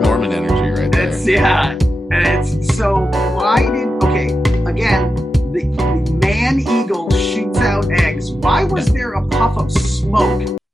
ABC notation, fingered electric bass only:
X:1
M:4/4
L:1/16
Q:"Swing 16ths" 1/4=68
K:Glyd
V:1 name="Fingered electric bass" clef=bass
z2 G,,,2 A,,,2 G,,, z2 F,,, G,,,2 B,,,3 z | z2 D,,2 A,,,2 B,,, z2 C,, B,,,2 D,,2 z2 | z2 G,,,2 A,,,2 G,,, z2 F,,, G,,,2 B,,,3 z |]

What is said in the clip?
Norman energy right there. It's yeah. And it's so why did okay, again, the the man eagle shoots out eggs. Why was there a puff of smoke